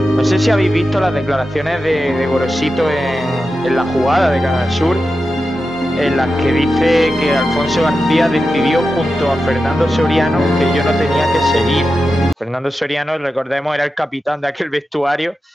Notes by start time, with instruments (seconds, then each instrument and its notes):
Already playing: double bass section G#1, cello section G#2, harp G#2 G#3 C4 D#4 A#4, grand piano G#2, clarinet G4, violin section D#5
0.08 viola section C4
0.26 grand piano C4, viola section D#4
0.44 viola section G#4
0.61 viola section D#4, grand piano G#4, clarinet G#4
0.82 viola section C4
0.98 viola section G#3, grand piano D#5
1.20 viola section C4
1.35 viola section D#4, grand piano C5, violin section D#5
1.55 viola section G#4
1.72 viola section D#4, grand piano G#4
1.90 harp F2, viola section C4
1.94 harp C4
1.99 harp F4
2.03 double bass section F1, cello section F2, harp G#4, violin section F5
2.08 grand piano F2, viola section F3 F4, violin section F4 C5
2.32 grand piano C4
2.43 viola section G#3 C4, violin section G#4 F5
2.55 grand piano G#4
2.79 viola section F3 F4, violin section F4 C5 A#5, grand piano A#4
3.04 grand piano G#4
3.16 viola section G#3 C4, violin section G#4 F5
3.29 grand piano C4
3.50 grand piano C3, viola section F3 F4, violin section F4 C5 G#5
3.75 grand piano C4
3.84 viola section G#3 C4, violin section G#4 F5
3.97 grand piano F4
4.18 grand piano F2, viola section F3 F4, violin section F4 C5 G5
4.44 grand piano C4
4.53 viola section G#3 C4, violin section G#4 F5
4.67 grand piano G#4
4.87 viola section F3 F4, violin section F4 C5 F5, grand piano A#4
5.13 grand piano G#4
5.23 viola section G#3 C4, violin section G#4 F5
5.37 grand piano C4
5.56 grand piano C3, viola section F3 F4, violin section F4 C5 F5
5.82 grand piano C4
5.91 viola section G#3 C4, violin section G#4 F5
6.05 harp F2, grand piano F4
6.13 harp A#3
6.17 harp D#4
6.22 double bass section F1, cello section F2, viola section G3 D#4, harp G4, violin section A#4 D#5 G5
6.27 grand piano F2
6.50 grand piano A#3
6.58 viola section A#3 G4, violin section G4 G5
6.74 grand piano G4
6.95 viola section G3 D#4, violin section A#4 D#5 C6
6.99 grand piano G#4
7.22 grand piano G4
7.29 viola section A#3 G4, violin section G5
7.33 violin section G4
7.44 grand piano A#3
7.64 grand piano D#3, viola section G3 D#4, violin section A#4 D#5 A#5
7.89 grand piano A#3
7.99 viola section A#3 G4, violin section G4 G5
8.13 grand piano D#4
8.31 grand piano F2, viola section G3 D#4, violin section A#4 D#5 G5
8.57 grand piano A#3
8.66 viola section A#3 G4, violin section G4 G5
8.79 grand piano G4
9.01 viola section G3 D#4, grand piano G#4, violin section A#4 D#5 F5
9.25 grand piano G4
9.36 viola section A#3 G4, violin section G4 G5
9.48 grand piano A#3
9.70 grand piano D#3, viola section G3 D#4, violin section A#4 D#5
9.93 grand piano A#3
10.04 viola section A#3 G4, violin section G4 G5
10.15 harp F2, grand piano D#4
10.23 harp G#3
10.28 harp C#4
10.32 harp G#4
10.37 double bass section F1, cello section F2, grand piano F2, viola section F3 F4, violin section F4 C#5 F5
10.62 grand piano G#3
10.72 viola section G#3 C#4, violin section G#4 F5
10.84 grand piano G#4
11.06 viola section F3 F4, violin section F4 C#5 A#5, grand piano A#4
11.31 grand piano G#4
11.41 viola section G#3 C#4, violin section G#4 F5
11.54 grand piano G#3
11.75 viola section F3 F4, grand piano F3, violin section F4 C#5 G#5
11.98 grand piano G#3
12.08 viola section G#3 C#4, violin section G#4 F5
12.21 grand piano C#4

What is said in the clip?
No sé si habéis visto las declaraciones de, Gorosito en, la jugada de Canal Sur, en las que dice que Alfonso García decidió junto a Fernando Soriano que yo no tenía que seguir. Fernando Soriano, recordemos, era el capitán de aquel vestuario